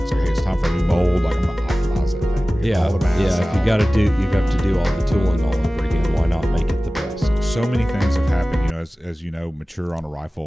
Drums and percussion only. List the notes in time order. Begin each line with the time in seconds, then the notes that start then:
0.00 shaker
0.11 cross-stick, shaker
0.26 low bongo, shaker
0.37 kick, cross-stick, high bongo, shaker
0.52 shaker
0.64 cross-stick, clap, shaker
0.79 shaker
0.90 kick, low conga, shaker
1.05 shaker
1.17 low bongo, shaker
1.31 cross-stick, low bongo, shaker
1.43 kick, high bongo, low conga, shaker
1.58 cross-stick, shaker
1.69 clap, open hi-hat, low bongo, shaker
1.83 high bongo, shaker
1.96 kick, high tom, low conga, shaker
2.11 shaker
2.22 mid tom, shaker
2.37 mid tom, low bongo, shaker
2.48 kick, mid tom, high bongo, shaker
2.63 shaker
2.75 floor tom, open hi-hat, shaker
2.89 floor tom, shaker
3.01 kick, crash, low conga, shaker
3.15 shaker
3.27 shaker
3.42 cross-stick, low bongo, shaker
3.54 kick, high bongo, low conga, shaker
3.68 cross-stick, shaker
3.80 clap, low bongo, shaker
3.94 cross-stick, high bongo, shaker
4.07 kick, low conga, shaker
4.21 shaker
4.32 cross-stick, shaker
4.47 low bongo, shaker
4.59 kick, cross-stick, high bongo, shaker
4.73 shaker
4.85 cross-stick, clap, shaker
5.00 shaker
5.12 kick, low conga, shaker
5.26 shaker
5.38 shaker
5.52 cross-stick, low bongo, shaker
5.64 kick, high bongo, low conga, shaker
5.78 cross-stick, shaker
5.91 low bongo, shaker
6.04 cross-stick, high bongo, shaker
6.17 kick, low conga, shaker
6.32 shaker
6.43 cross-stick, shaker
6.58 low bongo, shaker
6.69 kick, cross-stick, high bongo, shaker
6.84 shaker
6.96 cross-stick, clap, shaker
7.10 shaker
7.22 kick, low conga, shaker
7.36 shaker
7.48 shaker
7.63 cross-stick, low bongo, shaker
7.75 kick, high bongo, low conga, shaker
7.89 cross-stick, shaker
8.01 clap, low bongo, shaker
8.15 cross-stick, high bongo, shaker
8.28 kick, low conga, shaker
8.42 shaker
8.53 cross-stick, shaker